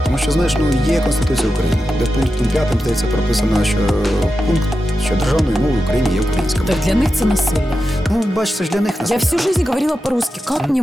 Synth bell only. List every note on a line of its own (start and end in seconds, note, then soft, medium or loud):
0.06 0.21 D#5 loud
0.22 0.38 D#4 medium
0.56 0.62 F#4 medium
0.89 1.04 D#5 loud
1.06 1.21 D#4 medium
1.39 1.45 F#4 medium
1.72 1.88 D#5 loud
1.89 2.04 D#4 medium
2.22 2.28 F#4 medium
2.56 2.71 D#5 loud
2.72 2.88 D#4 medium
3.06 3.12 F#4 medium
3.39 3.54 D#5 loud
3.56 3.71 D#4 medium
3.89 3.95 F#4 medium
4.22 4.38 D#5 loud
4.39 4.54 D#4 medium
4.72 4.78 F#4 medium
5.06 5.21 D#5 loud
5.22 5.38 D#4 medium
5.56 5.62 F#4 medium
5.89 6.04 D#5 loud
6.06 6.21 D#4 medium
6.39 6.45 F#4 medium
6.72 6.88 D#5 loud
6.89 7.04 D#4 medium
7.22 7.28 F#4 medium
7.56 7.71 D#5 loud
7.72 7.88 D#4 medium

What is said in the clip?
тому що знаєш, ну є Конституція України, де пунктом п'ятим, здається, прописано, що пункт, що державною мовою в Україні є українська мова. Так для них це насилля. Ну, бач, це ж для них насилля. Я всю жизнь говорила по-русски. Как мне